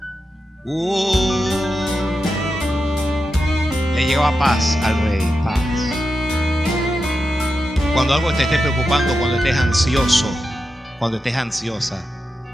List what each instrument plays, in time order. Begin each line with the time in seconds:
0.78 cello A3
1.13 picked electric bass G1, clean electric guitar G2, cello B3, kick, closed hi-hat
1.50 picked electric bass G1, clean electric guitar G3, cello D4, closed hi-hat
1.87 picked electric bass B1, clean electric guitar B3, closed hi-hat
2.23 picked electric bass G1, clean electric guitar D4, cello E4, snare, closed hi-hat
2.60 picked electric bass D2, clean electric guitar G3, cello D4, closed hi-hat
2.97 clean electric guitar D3, closed hi-hat
3.34 picked electric bass D#2, clean electric guitar D#3, cello D#4, kick, closed hi-hat
3.71 picked electric bass D#2, clean electric guitar G3, cello C4, closed hi-hat
4.08 picked electric bass D#2, clean electric guitar A#3, closed hi-hat
4.45 picked electric bass D#2, cello A#3, clean electric guitar D#4, snare, closed hi-hat
4.82 picked electric bass D#2, clean electric guitar G3, closed hi-hat
5.18 clean electric guitar D#3, cello A#3, closed hi-hat
5.53 picked electric bass B1, clean electric guitar B2, cello B3, kick, closed hi-hat
5.91 picked electric bass B1, clean electric guitar F#3, cello D#4, closed hi-hat
6.29 picked electric bass D#2, clean electric guitar B3, closed hi-hat
6.64 picked electric bass B1, clean electric guitar D#4, cello F4, snare, closed hi-hat
7.01 picked electric bass C#2, clean electric guitar F#3, cello D#4, closed hi-hat
7.39 clean electric guitar B2, closed hi-hat
7.76 picked electric bass D2, clean electric guitar D3, cello D4, kick, snare
7.96 snare
8.13 picked electric bass D2, clean electric guitar F3, cello E4
8.32 snare
8.49 picked electric bass D2, clean electric guitar A3, mid tom
8.86 picked electric bass D2, clean electric guitar D4, cello F4, snare
9.06 snare
9.23 picked electric bass F#1, clean electric guitar F3
9.42 kick
9.60 clean electric guitar D3, floor tom
9.79 floor tom
9.95 picked electric bass G1, clean electric guitar G2 D3 G3 B3 D4, cello B3, kick, splash